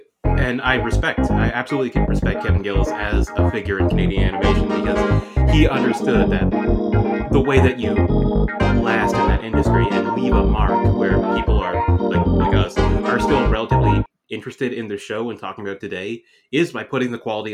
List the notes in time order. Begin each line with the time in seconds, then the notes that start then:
0.24 F1 A#3 D#4 G#4
0.39 muted clean electric guitar stroke
0.50 muted clean electric guitar stroke
0.64 G#1 A#3 D#4 G#4
0.76 G#1 A#3 D#4 G#4
0.92 G#1
1.03 muted clean electric guitar stroke
1.17 C2 A#3 D#4 G#4
1.29 G#1 A#3 D#4 G#4
1.55 muted clean electric guitar stroke
1.69 A#3 D#4 G#4
1.82 muted clean electric guitar stroke
1.96 G#1 A#3 D#4 G#4
2.07 G1, muted clean electric guitar stroke
2.22 F#1, muted clean electric guitar stroke
2.34 A#3 D#4 G#4
2.49 F1, muted clean electric guitar stroke
2.60 muted clean electric guitar stroke
2.74 G#1 A#3 D#4 G#4
2.86 A#3 D#4 G#4
3.01 A#1
3.13 A#1, muted clean electric guitar stroke
3.27 A#3 D#4 G#4
3.38 F2 A#3 D#4 G#4
3.65 F2, muted clean electric guitar stroke
3.79 F2 A#3 D#4 G#4
3.91 F1, muted clean electric guitar stroke
4.06 muted clean electric guitar stroke
4.17 G#1
4.32 A#3 D#4 G#4
4.43 F1 G#3 A#3 D#4 G4 G#4 C5
4.59 muted clean electric guitar stroke
4.70 G3 D#4 A#4, muted clean electric guitar stroke
4.84 G#1 A#3 D#4 G#4
4.96 G#1 G#3 A#3 D#4 G4 G#4 C5
5.11 G#1
5.22 muted clean electric guitar stroke
5.36 C2 A#3 D#4 G#4
5.47 G#1 A#3 D#4 G#4
5.73 G3 G#3 A#3 D#4 F4 A#4, muted clean electric guitar stroke
5.88 A#3 D#4 G#4
6.00 G#3 A#3 D#4 G4, muted clean electric guitar stroke
6.14 G#1 A#3 D#4 G#4
6.26 G1, muted clean electric guitar stroke
6.40 F#1, muted clean electric guitar stroke
6.52 G#3 A#3 D#4 F4 G#4
6.67 F1
6.78 muted clean electric guitar stroke
6.93 G#1 A#3 D#4 G#4
7.04 A#3 D#4 G#4
7.20 A#1
7.31 A#1, muted clean electric guitar stroke
7.44 A#3 D#4 G#4
7.56 F2 A#3 D#4 G#4
7.82 F2 G#3 A#3 D#4 G4, muted clean electric guitar stroke
7.96 F2 A#3 D#4 G#4
8.08 F1 G#3 A#3 D#4 G#4, muted clean electric guitar stroke
8.22 muted clean electric guitar stroke
8.35 G#1
8.48 A#3 D#4 G#4
8.60 G1 G3 A#3 C4 D4 F4 G#4 A#4 C5
8.75 muted clean electric guitar stroke
8.86 G3 F4 A#4, muted clean electric guitar stroke
9.02 A#1 D4 F4 A#4
9.13 A#1 C4 D4 F4 G#4 A#4 C5
9.28 A#1
9.38 muted clean electric guitar stroke
9.53 D2 D4 F4 A#4
9.65 A#1 D4 F4 A#4
9.90 G3 A#3 D4 F4 A#4, muted clean electric guitar stroke
10.05 D4 F4 A#4
10.16 G3 A#3 D4 G4, muted clean electric guitar stroke
10.32 A#1 D4 F4 A#4
10.44 A1
10.58 G#1, muted clean electric guitar stroke
10.68 G3 A#3 D4 F4 A#4
10.84 G1, muted clean electric guitar stroke
10.95 muted clean electric guitar stroke
11.10 G1 D4 F4 A#4
11.22 D4 F4 A#4
11.37 A#1
11.47 A#1 C5, muted clean electric guitar stroke
11.62 D4 F4 A#4
11.73 F2 D4 F4 A#4
11.88 F2
11.98 G3 A#3 D4 F4, muted clean electric guitar stroke
12.14 F2 D4 F4 G#4 A#4
12.25 F1 G3 A#3 D4 G4, muted clean electric guitar stroke
12.40 D4 F4 A#4
12.52 G1
12.67 muted clean electric guitar stroke
12.76 F1 G3 G#3 A#3 D#4 G4 G#4 A#4 C5
12.83 G#3
12.92 muted clean electric guitar stroke
13.03 G3 D#4 A#4, muted clean electric guitar stroke
13.19 G#1 D#4 G#4 A#4
13.29 G#1 G#3 D#4 G4 G#4 A#4 C5
13.45 G#1
13.56 muted clean electric guitar stroke
13.71 C2 D#4 G#4 A#4
13.82 G#1 D#4 G#4 A#4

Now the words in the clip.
and i respect i absolutely respect kevin gillis as a figure in canadian animation because he understood that the way that you last in that industry and leave a mark where people are like like us are still relatively interested in the show and talking about today is by putting the quality